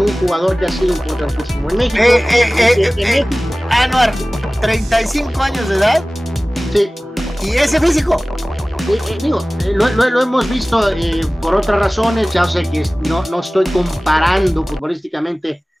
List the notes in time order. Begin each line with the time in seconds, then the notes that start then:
Already playing: B1 E3 E4 G4 B4
0.07 E3, snare, closed hi-hat
0.18 E3
0.28 D4, closed hi-hat
0.38 E3
0.48 E3, kick, closed hi-hat
0.58 D4
0.68 E1 E3, snare, closed hi-hat
0.79 E1 E3
0.88 B3, closed hi-hat
0.92 closed hi-hat
0.95 B1, closed hi-hat
1.09 closed hi-hat
1.19 cross-stick
1.29 kick, closed hi-hat
1.40 cross-stick, closed hi-hat
1.49 E1 E4 A4, kick, closed hi-hat
1.60 E3
1.69 E1 E3, closed hi-hat
1.80 E3, kick
1.90 D4, closed hi-hat
2.00 D2 E3
2.10 E3, closed hi-hat
2.21 D4
2.30 E3, snare, closed hi-hat
2.41 E3
2.51 B3, cross-stick, closed hi-hat
2.54 closed hi-hat
2.57 E2, closed hi-hat
2.71 closed hi-hat
2.91 kick, closed hi-hat
3.02 closed hi-hat
3.11 E4, closed hi-hat
3.22 B1 E3, cross-stick
3.32 E3, snare, closed hi-hat
3.42 E3
3.52 E2 D4, closed hi-hat
3.62 E3
3.72 E3, kick, closed hi-hat
3.83 E4
3.92 E1 E3, snare, closed hi-hat
4.03 E3
4.13 G4, closed hi-hat, high tom
4.16 closed hi-hat
4.20 closed hi-hat
4.33 B1, closed hi-hat, mid tom
4.43 cross-stick, mid tom
4.53 kick, closed hi-hat
4.64 cross-stick, closed hi-hat, mid tom
4.74 E1 E3 E4 G4 B4, kick, closed hi-hat, crash
4.94 E1, closed hi-hat
5.14 closed hi-hat
5.25 D2
5.34 kick, closed hi-hat
5.55 snare, closed hi-hat
5.75 cross-stick, closed hi-hat
5.79 closed hi-hat
5.82 E2, closed hi-hat
5.95 closed hi-hat
6.16 closed hi-hat
6.26 closed hi-hat
6.36 kick, closed hi-hat
6.46 B1
6.56 snare, closed hi-hat
6.76 closed hi-hat
6.97 closed hi-hat
7.17 E1, snare, closed hi-hat
7.27 E1
7.37 closed hi-hat
7.41 closed hi-hat
7.44 B1, kick, closed hi-hat
7.57 closed hi-hat
7.68 cross-stick
7.78 kick, closed hi-hat
7.88 cross-stick, closed hi-hat
7.98 E1, kick, closed hi-hat
8.18 E1, closed hi-hat
8.38 closed hi-hat
8.49 D2
8.59 kick, closed hi-hat
8.79 snare, closed hi-hat
8.99 cross-stick, closed hi-hat
9.03 closed hi-hat
9.06 E2, closed hi-hat
9.20 closed hi-hat
9.40 closed hi-hat
9.50 closed hi-hat
9.60 kick, closed hi-hat
9.71 B1
9.80 snare, closed hi-hat
10.01 closed hi-hat
10.21 closed hi-hat
10.41 E1, snare, closed hi-hat
10.61 B1, closed hi-hat
10.65 closed hi-hat
10.68 kick, closed hi-hat
10.82 E1, closed hi-hat
10.92 cross-stick
11.02 F#1, kick, closed hi-hat
11.12 cross-stick, closed hi-hat
11.22 E1 D5, kick, closed hi-hat
11.43 E1, closed hi-hat
11.63 closed hi-hat
11.73 D2
11.83 kick, closed hi-hat
12.03 snare, closed hi-hat
12.24 cross-stick, closed hi-hat
12.27 closed hi-hat
12.30 E2, closed hi-hat
12.44 closed hi-hat
12.64 closed hi-hat
12.75 closed hi-hat
12.84 kick, closed hi-hat
12.95 B1
13.05 snare, closed hi-hat
13.25 closed hi-hat
13.45 closed hi-hat
13.66 E1, snare, closed hi-hat
13.76 E1
13.86 closed hi-hat
13.89 closed hi-hat
13.93 B1, kick, closed hi-hat
14.06 closed hi-hat
14.17 cross-stick
14.26 kick, closed hi-hat
14.37 cross-stick, closed hi-hat
14.47 E1, kick, closed hi-hat
14.67 E1, closed hi-hat